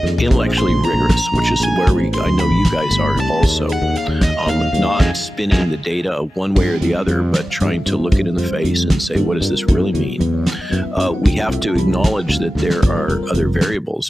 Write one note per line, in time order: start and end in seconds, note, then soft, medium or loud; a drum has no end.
0.03 0.16 F2 medium
0.03 0.28 A#3 medium
0.03 0.29 D#4 medium
0.03 0.29 G#4 medium
0.03 0.31 D5 medium
0.03 snare medium
0.18 floor tom medium
0.30 0.67 A#1 medium
0.30 0.51 A#3 medium
0.30 0.51 D#4 medium
0.30 0.51 G#4 medium
0.30 0.52 C5 loud
0.30 kick loud
0.30 closed hi-hat medium
0.57 0.74 A#3 medium
0.57 0.75 D#4 medium
0.57 0.75 G#4 medium
0.57 0.75 C5 medium
0.57 0.84 C6 medium
0.57 closed hi-hat medium
0.69 0.81 A#1 medium
0.83 1.18 A#3 medium
0.83 1.18 D#4 medium
0.83 1.18 G#4 medium
0.83 1.18 C5 medium
0.83 1.64 A#5 medium
0.83 closed hi-hat medium
0.94 1.19 A#1 medium
1.09 kick medium
1.09 snare loud
1.09 closed hi-hat medium
1.34 1.58 A#1 loud
1.34 1.51 A#3 medium
1.34 1.52 D#4 medium
1.34 1.52 G#4 medium
1.34 1.52 D#5 medium
1.34 closed hi-hat medium
1.60 1.73 A#1 medium
1.60 1.86 A#3 medium
1.60 1.86 D#4 medium
1.60 1.87 G#4 medium
1.60 1.87 A#4 medium
1.60 1.86 G#5 medium
1.60 closed hi-hat medium
1.86 2.24 A1 medium
1.86 2.07 A3 medium
1.86 2.07 D4 medium
1.86 2.08 G4 medium
1.86 2.08 C5 medium
1.86 kick loud
1.86 closed hi-hat medium
2.12 2.30 A3 medium
2.12 2.30 D4 medium
2.12 2.30 G4 medium
2.12 2.30 B4 medium
2.12 2.40 C6 medium
2.12 closed hi-hat medium
2.26 2.50 D2 medium
2.38 2.73 A3 medium
2.38 2.73 D4 medium
2.38 2.73 G4 medium
2.38 2.74 B4 medium
2.38 3.20 B5 medium
2.38 closed hi-hat medium
2.51 2.76 A1 medium
2.65 kick medium
2.65 snare loud
2.65 closed hi-hat medium
2.78 muted fretless electric bass stroke soft
2.88 3.15 G1 loud
2.88 3.07 A3 medium
2.88 3.08 D4 medium
2.88 3.08 G4 medium
2.88 3.08 A4 medium
2.88 closed hi-hat medium
3.16 3.29 C2 medium
3.16 3.42 A3 medium
3.16 3.42 D4 medium
3.16 3.43 G4 medium
3.16 3.43 D5 medium
3.16 closed hi-hat medium
3.20 3.43 A5 medium
3.40 3.79 D#2 loud
3.40 3.62 A#3 medium
3.40 3.63 D#4 medium
3.40 3.63 G#4 medium
3.40 3.63 C#5 medium
3.40 kick loud
3.40 closed hi-hat medium
3.66 3.85 A#3 medium
3.66 3.85 D#4 medium
3.66 3.85 G#4 medium
3.66 3.86 D#5 medium
3.66 closed hi-hat medium
3.72 3.97 F#5 medium
3.82 3.94 D#2 medium
3.93 4.29 A#3 medium
3.93 4.29 D#4 medium
3.93 4.29 G#4 medium
3.93 4.29 C#5 medium
3.93 closed hi-hat medium
3.98 4.04 F5 medium
4.08 4.32 D#2 medium
4.21 4.49 D#5 medium
4.21 kick medium
4.21 snare loud
4.21 closed hi-hat medium
4.46 4.71 D#2 loud
4.46 4.64 A#3 medium
4.46 4.64 D#4 medium
4.46 4.64 G#4 medium
4.46 4.65 C#5 medium
4.46 4.99 F5 medium
4.46 closed hi-hat medium
4.72 4.85 D#2 medium
4.72 4.99 A#3 medium
4.72 4.98 D#4 medium
4.72 4.98 G#4 medium
4.72 5.00 C#5 medium
4.72 closed hi-hat medium
4.99 5.09 F2 medium
4.99 5.08 D#4 loud
4.99 5.07 F4 loud
4.99 5.08 G#4 loud
4.99 5.08 D#5 medium
4.99 5.08 F5 medium
4.99 5.08 G#5 medium
4.99 kick medium
4.99 snare loud
5.51 5.61 F2 medium
5.51 5.60 D#4 loud
5.51 5.60 F4 medium
5.51 5.60 G#4 medium
5.51 5.60 D#5 medium
5.51 5.60 F5 medium
5.51 5.60 G#5 medium
5.51 kick medium
5.51 snare medium
6.55 6.68 G2 medium
6.55 6.76 G3 medium
6.55 6.76 C4 medium
6.55 6.76 F4 medium
6.55 6.77 A4 loud
6.55 kick medium
6.55 crash medium
6.81 6.94 F2 medium
6.81 6.99 G3 medium
6.81 6.99 C4 medium
6.81 6.99 F4 medium
6.81 6.99 A4 medium
6.81 closed hi-hat medium
6.95 muted fretless electric bass stroke soft
7.07 7.32 F2 medium
7.07 7.42 G3 medium
7.07 7.42 C4 medium
7.07 7.43 F4 medium
7.07 7.43 C5 medium
7.07 closed hi-hat medium
7.11 7.22 F5 medium
7.24 7.35 A4 medium
7.34 7.48 D5 medium
7.34 snare loud
7.34 closed hi-hat medium
7.47 7.61 F5 loud
7.47 muted fretless electric bass stroke soft
7.60 7.73 G2 loud
7.60 7.77 G3 medium
7.60 7.78 C4 medium
7.60 7.78 F4 medium
7.60 7.78 A4 medium
7.60 8.62 E5 medium
7.60 closed hi-hat medium
7.74 muted fretless electric bass stroke soft
7.85 7.98 G2 medium
7.85 8.21 G3 medium
7.85 8.20 C4 medium
7.85 8.21 F4 medium
7.85 8.21 C5 medium
7.85 closed hi-hat medium
8.00 muted fretless electric bass stroke soft
8.12 8.24 G2 medium
8.12 kick loud
8.12 closed hi-hat medium
8.37 8.50 F2 medium
8.37 8.55 G3 medium
8.37 8.55 C4 medium
8.37 8.56 F4 medium
8.37 8.56 C5 medium
8.37 closed hi-hat medium
8.52 muted fretless electric bass stroke soft
8.62 8.89 F2 medium
8.62 8.98 G3 medium
8.62 8.98 C4 medium
8.62 8.98 F4 medium
8.62 8.99 A4 medium
8.62 closed hi-hat medium
8.90 kick medium
8.90 snare loud
8.90 closed hi-hat medium
9.03 muted fretless electric bass stroke soft
9.15 9.27 G2 loud
9.15 9.33 G3 medium
9.15 9.33 C4 medium
9.15 9.34 F4 medium
9.15 9.34 A4 medium
9.15 closed hi-hat medium
9.28 muted fretless electric bass stroke soft
9.41 9.53 G2 medium
9.41 9.68 G3 medium
9.41 9.68 C4 medium
9.41 9.69 F4 medium
9.41 9.69 A#4 medium
9.41 closed hi-hat medium
9.54 muted fretless electric bass stroke soft
9.67 9.81 F#2 medium
9.67 9.89 F#3 medium
9.67 9.89 B3 medium
9.67 9.89 E4 medium
9.67 9.90 A4 medium
9.67 kick loud
9.67 closed hi-hat medium
9.93 10.07 E2 medium
9.93 10.11 F#3 medium
9.93 10.11 B3 medium
9.93 10.12 E4 medium
9.93 10.12 F#4 medium
9.93 closed hi-hat medium
10.08 muted fretless electric bass stroke soft
10.18 10.45 E2 medium
10.18 10.54 F#3 medium
10.18 10.54 B3 medium
10.18 10.55 E4 medium
10.18 10.55 B4 medium
10.18 closed hi-hat medium
10.34 10.47 C#5 medium
10.47 10.60 F#5 loud
10.47 snare loud
10.47 closed hi-hat medium
10.59 10.73 D#5 medium
10.59 muted fretless electric bass stroke soft
10.70 10.85 F#2 medium
10.70 10.89 F#3 medium
10.70 10.89 B3 medium
10.70 10.89 E4 medium
10.70 10.90 B4 medium
10.70 closed hi-hat medium
10.75 11.10 E5 medium
10.86 muted fretless electric bass stroke soft
10.97 11.10 F#2 medium
10.97 11.24 F#3 medium
10.97 11.24 B3 medium
10.97 11.25 E4 medium
10.97 11.25 B4 medium
10.97 closed hi-hat medium
11.11 11.26 F#5 medium
11.11 muted fretless electric bass stroke soft
11.23 11.38 D2 loud
11.23 11.45 G3 medium
11.23 11.45 C4 medium
11.23 11.45 F4 medium
11.23 11.46 A4 medium
11.23 11.38 G5 medium
11.23 kick loud
11.23 closed hi-hat medium
11.43 11.53 C5 medium
11.48 11.62 C2 medium
11.48 11.67 G3 medium
11.48 11.68 C4 medium
11.48 11.68 F4 medium
11.48 11.68 A4 medium
11.48 closed hi-hat medium
11.53 11.65 E5 medium
11.63 muted fretless electric bass stroke soft
11.68 11.79 A5 medium
11.75 12.01 C2 medium
11.75 12.12 G3 medium
11.75 12.12 C4 medium
11.75 12.13 F4 medium
11.75 12.13 G4 medium
11.75 11.91 B5 loud
11.75 closed hi-hat medium
11.92 12.04 A5 medium
12.04 12.18 G5 medium
12.04 kick medium
12.04 snare loud
12.04 closed hi-hat medium
12.16 12.30 F#5 medium
12.16 muted fretless electric bass stroke soft
12.29 12.41 D2 medium
12.29 12.47 G3 medium
12.29 12.47 C4 medium
12.29 12.48 F4 medium
12.29 12.48 A4 medium
12.29 12.67 F5 medium
12.29 closed hi-hat medium
12.42 muted fretless electric bass stroke soft
12.55 12.68 D2 medium
12.55 12.80 G3 medium
12.55 12.81 C4 medium
12.55 12.81 F4 medium
12.55 12.83 A4 medium
12.55 snare medium
12.69 12.82 D5 medium
12.69 muted fretless electric bass stroke soft
12.69 snare medium
12.81 12.95 G1 loud
12.81 13.02 G3 medium
12.81 13.03 C4 medium
12.81 13.03 F4 medium
12.81 12.96 A#4 medium
12.81 12.96 C5 medium
12.81 kick loud
12.81 closed hi-hat medium
12.97 13.08 A#4 medium
13.08 13.20 F1 medium
13.08 13.25 G3 medium
13.08 13.25 C4 medium
13.08 13.26 F4 medium
13.08 13.21 A4 medium
13.08 13.26 A#4 medium
13.08 closed hi-hat medium
13.23 13.35 C5 medium
13.33 13.58 F1 medium
13.33 13.68 G3 medium
13.33 13.69 C4 medium
13.33 13.69 F4 medium
13.33 13.69 A#4 medium
13.33 closed hi-hat medium
13.61 snare loud
13.61 closed hi-hat medium